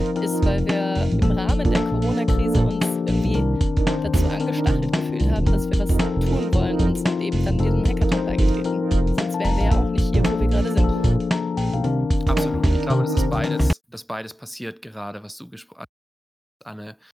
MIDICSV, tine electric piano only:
0, 0, Header, 1, 2, 480
1, 0, Start_track
1, 0, Tempo, 530973
1, 1103, Time_signature, 4, 2, 24, 8
1, 12410, End_track
2, 0, Start_track
2, 0, Title_t, "Tine electric piano"
2, 0, Program_c, 0, 4
2, 0, Control_c, 0, 64, 127
2, 0, Note_on_c, 0, 53, 95
2, 0, Note_on_c, 0, 60, 92
2, 0, Note_on_c, 0, 63, 94
2, 0, Note_on_c, 0, 70, 103
2, 115, Note_off_c, 0, 53, 0
2, 116, Note_off_c, 0, 60, 0
2, 119, Note_off_c, 0, 63, 0
2, 121, Note_off_c, 0, 70, 0
2, 140, Note_on_c, 0, 53, 96
2, 144, Note_on_c, 0, 60, 86
2, 149, Note_on_c, 0, 63, 88
2, 151, Note_on_c, 0, 70, 108
2, 596, Note_off_c, 0, 53, 0
2, 598, Note_off_c, 0, 60, 0
2, 600, Note_off_c, 0, 63, 0
2, 601, Note_off_c, 0, 70, 0
2, 624, Note_on_c, 0, 53, 82
2, 626, Note_on_c, 0, 60, 80
2, 630, Note_on_c, 0, 63, 78
2, 635, Note_on_c, 0, 70, 84
2, 1078, Note_off_c, 0, 53, 0
2, 1079, Note_off_c, 0, 60, 0
2, 1081, Note_off_c, 0, 63, 0
2, 1083, Note_off_c, 0, 70, 0
2, 1103, Note_on_c, 0, 53, 98
2, 1104, Note_on_c, 0, 58, 84
2, 1107, Note_on_c, 0, 62, 92
2, 1113, Note_on_c, 0, 69, 114
2, 1115, Control_c, 0, 64, 0
2, 1266, Control_c, 0, 64, 127
2, 1558, Note_off_c, 0, 53, 0
2, 1558, Note_off_c, 0, 58, 0
2, 1560, Note_off_c, 0, 62, 0
2, 1562, Note_off_c, 0, 69, 0
2, 1585, Note_on_c, 0, 53, 95
2, 1587, Note_on_c, 0, 58, 90
2, 1593, Note_on_c, 0, 62, 84
2, 1597, Note_on_c, 0, 69, 107
2, 2038, Note_off_c, 0, 53, 0
2, 2039, Note_off_c, 0, 58, 0
2, 2042, Note_off_c, 0, 62, 0
2, 2044, Note_off_c, 0, 69, 0
2, 2060, Note_on_c, 0, 53, 97
2, 2063, Note_on_c, 0, 58, 79
2, 2068, Note_on_c, 0, 62, 82
2, 2072, Note_on_c, 0, 69, 100
2, 2516, Note_off_c, 0, 53, 0
2, 2518, Note_off_c, 0, 58, 0
2, 2520, Note_off_c, 0, 62, 0
2, 2522, Note_off_c, 0, 69, 0
2, 2540, Note_on_c, 0, 53, 88
2, 2546, Note_on_c, 0, 58, 82
2, 2548, Note_on_c, 0, 62, 84
2, 2552, Note_on_c, 0, 67, 99
2, 2996, Note_off_c, 0, 53, 0
2, 2999, Note_off_c, 0, 58, 0
2, 3000, Note_off_c, 0, 62, 0
2, 3002, Note_off_c, 0, 67, 0
2, 3018, Note_on_c, 0, 51, 94
2, 3021, Note_on_c, 0, 60, 80
2, 3026, Note_on_c, 0, 62, 86
2, 3030, Note_on_c, 0, 70, 107
2, 3034, Control_c, 0, 64, 0
2, 3197, Control_c, 0, 64, 127
2, 3475, Note_off_c, 0, 51, 0
2, 3477, Note_off_c, 0, 60, 0
2, 3479, Note_off_c, 0, 62, 0
2, 3481, Note_off_c, 0, 70, 0
2, 3494, Note_on_c, 0, 51, 99
2, 3496, Note_on_c, 0, 60, 84
2, 3501, Note_on_c, 0, 62, 85
2, 3504, Note_on_c, 0, 72, 111
2, 3953, Note_off_c, 0, 51, 0
2, 3954, Note_off_c, 0, 60, 0
2, 3957, Note_off_c, 0, 62, 0
2, 3958, Note_off_c, 0, 72, 0
2, 3973, Note_on_c, 0, 51, 89
2, 3976, Note_on_c, 0, 60, 83
2, 3981, Note_on_c, 0, 62, 82
2, 3985, Note_on_c, 0, 70, 95
2, 4432, Note_off_c, 0, 51, 0
2, 4434, Note_off_c, 0, 60, 0
2, 4437, Note_off_c, 0, 62, 0
2, 4438, Note_off_c, 0, 70, 0
2, 4451, Note_on_c, 0, 51, 82
2, 4455, Note_on_c, 0, 60, 75
2, 4458, Note_on_c, 0, 62, 69
2, 4464, Note_on_c, 0, 65, 88
2, 4911, Note_off_c, 0, 51, 0
2, 4913, Note_off_c, 0, 60, 0
2, 4915, Note_off_c, 0, 62, 0
2, 4918, Note_off_c, 0, 65, 0
2, 4934, Note_on_c, 0, 53, 94
2, 4939, Note_on_c, 0, 60, 86
2, 4941, Note_on_c, 0, 63, 90
2, 4946, Note_on_c, 0, 70, 115
2, 4957, Control_c, 0, 64, 0
2, 5094, Control_c, 0, 64, 127
2, 5393, Note_off_c, 0, 53, 0
2, 5395, Note_off_c, 0, 60, 0
2, 5396, Note_off_c, 0, 63, 0
2, 5399, Note_off_c, 0, 70, 0
2, 5415, Note_on_c, 0, 53, 95
2, 5419, Note_on_c, 0, 60, 81
2, 5422, Note_on_c, 0, 63, 87
2, 5425, Note_on_c, 0, 69, 108
2, 5873, Note_off_c, 0, 53, 0
2, 5875, Note_off_c, 0, 60, 0
2, 5877, Note_off_c, 0, 63, 0
2, 5878, Note_off_c, 0, 69, 0
2, 5897, Note_on_c, 0, 53, 91
2, 5901, Note_on_c, 0, 60, 77
2, 5903, Note_on_c, 0, 63, 79
2, 5907, Note_on_c, 0, 64, 78
2, 5967, Note_on_c, 0, 65, 94
2, 5975, Note_off_c, 0, 64, 0
2, 6354, Note_off_c, 0, 53, 0
2, 6356, Note_off_c, 0, 60, 0
2, 6357, Note_off_c, 0, 63, 0
2, 6373, Note_off_c, 0, 65, 0
2, 6375, Note_on_c, 0, 53, 89
2, 6377, Note_on_c, 0, 60, 84
2, 6382, Note_on_c, 0, 63, 79
2, 6384, Note_on_c, 0, 65, 98
2, 6833, Note_off_c, 0, 53, 0
2, 6835, Note_off_c, 0, 60, 0
2, 6837, Note_off_c, 0, 63, 0
2, 6838, Note_off_c, 0, 65, 0
2, 6859, Note_on_c, 0, 53, 88
2, 6865, Note_on_c, 0, 60, 82
2, 6866, Note_on_c, 0, 63, 80
2, 6872, Note_on_c, 0, 69, 86
2, 6928, Note_on_c, 0, 70, 99
2, 6937, Note_off_c, 0, 69, 0
2, 7316, Note_off_c, 0, 53, 0
2, 7319, Note_off_c, 0, 60, 0
2, 7319, Note_off_c, 0, 63, 0
2, 7338, Note_on_c, 0, 53, 91
2, 7340, Note_on_c, 0, 60, 87
2, 7342, Note_on_c, 0, 63, 86
2, 7346, Note_on_c, 0, 72, 106
2, 7350, Note_off_c, 0, 70, 0
2, 7795, Note_off_c, 0, 53, 0
2, 7796, Note_off_c, 0, 60, 0
2, 7797, Note_off_c, 0, 63, 0
2, 7799, Note_off_c, 0, 72, 0
2, 7817, Note_on_c, 0, 53, 96
2, 7822, Note_on_c, 0, 60, 82
2, 7824, Note_on_c, 0, 63, 85
2, 7825, Note_on_c, 0, 70, 106
2, 8274, Note_off_c, 0, 53, 0
2, 8277, Note_off_c, 0, 60, 0
2, 8278, Note_off_c, 0, 63, 0
2, 8279, Note_off_c, 0, 70, 0
2, 8301, Note_on_c, 0, 77, 65
2, 8441, Note_off_c, 0, 77, 0
2, 8445, Note_on_c, 0, 81, 72
2, 8536, Note_off_c, 0, 81, 0
2, 8538, Note_on_c, 0, 82, 76
2, 8679, Note_off_c, 0, 82, 0
2, 8684, Note_on_c, 0, 77, 68
2, 8775, Note_on_c, 0, 53, 92
2, 8777, Note_on_c, 0, 58, 97
2, 8783, Note_on_c, 0, 62, 93
2, 8785, Note_on_c, 0, 69, 108
2, 8795, Control_c, 0, 64, 0
2, 8914, Note_off_c, 0, 77, 0
2, 8952, Control_c, 0, 64, 127
2, 9233, Note_off_c, 0, 53, 0
2, 9234, Note_off_c, 0, 58, 0
2, 9237, Note_off_c, 0, 62, 0
2, 9239, Note_off_c, 0, 69, 0
2, 9252, Note_on_c, 0, 53, 101
2, 9256, Note_on_c, 0, 58, 82
2, 9262, Note_on_c, 0, 62, 88
2, 9264, Note_on_c, 0, 69, 104
2, 9712, Note_off_c, 0, 53, 0
2, 9714, Note_off_c, 0, 58, 0
2, 9717, Note_off_c, 0, 62, 0
2, 9718, Note_off_c, 0, 69, 0
2, 9730, Note_on_c, 0, 53, 94
2, 9734, Note_on_c, 0, 58, 88
2, 9738, Note_on_c, 0, 62, 89
2, 9743, Note_on_c, 0, 68, 77
2, 9800, Note_on_c, 0, 69, 97
2, 9813, Note_off_c, 0, 68, 0
2, 10191, Note_off_c, 0, 53, 0
2, 10193, Note_off_c, 0, 58, 0
2, 10195, Note_off_c, 0, 62, 0
2, 10226, Note_off_c, 0, 69, 0
2, 10227, Note_on_c, 0, 82, 65
2, 10453, Note_off_c, 0, 82, 0
2, 10461, Note_on_c, 0, 79, 79
2, 10601, Note_off_c, 0, 79, 0
2, 10608, Note_on_c, 0, 77, 68
2, 10699, Note_on_c, 0, 51, 97
2, 10701, Note_on_c, 0, 60, 89
2, 10707, Note_on_c, 0, 62, 85
2, 10708, Note_on_c, 0, 70, 102
2, 10717, Control_c, 0, 64, 0
2, 10837, Note_off_c, 0, 77, 0
2, 10862, Control_c, 0, 64, 127
2, 11155, Note_off_c, 0, 51, 0
2, 11156, Note_off_c, 0, 60, 0
2, 11159, Note_off_c, 0, 62, 0
2, 11160, Note_off_c, 0, 70, 0
2, 11177, Note_on_c, 0, 51, 90
2, 11181, Note_on_c, 0, 60, 92
2, 11184, Note_on_c, 0, 62, 83
2, 11188, Note_on_c, 0, 70, 103
2, 11634, Note_off_c, 0, 51, 0
2, 11636, Note_off_c, 0, 60, 0
2, 11638, Note_off_c, 0, 62, 0
2, 11640, Note_off_c, 0, 70, 0
2, 11660, Note_on_c, 0, 51, 83
2, 11666, Note_on_c, 0, 60, 86
2, 11668, Note_on_c, 0, 62, 87
2, 11673, Note_on_c, 0, 70, 103
2, 12116, Note_off_c, 0, 51, 0
2, 12119, Note_off_c, 0, 60, 0
2, 12120, Note_off_c, 0, 62, 0
2, 12122, Note_off_c, 0, 70, 0
2, 12138, Note_on_c, 0, 50, 58
2, 12142, Note_on_c, 0, 60, 79
2, 12146, Note_on_c, 0, 62, 75
2, 12147, Note_on_c, 0, 70, 91
2, 12196, Note_on_c, 0, 51, 81
2, 12210, Note_off_c, 0, 50, 0
2, 12410, Note_off_c, 0, 51, 0
2, 12410, Note_off_c, 0, 60, 0
2, 12410, Note_off_c, 0, 62, 0
2, 12410, Note_off_c, 0, 70, 0
2, 12410, End_track
0, 0, End_of_file